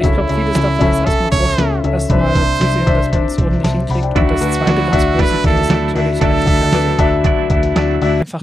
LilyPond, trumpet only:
\new Staff \with { instrumentName = "Trumpet" } { \time 4/4 \key d \mixolydian \tempo 4 = 116 e'2 a'8 cis''4 r8 | c''2 r2 | fis'2 b'8 a'4 r8 | a'2 r2 | }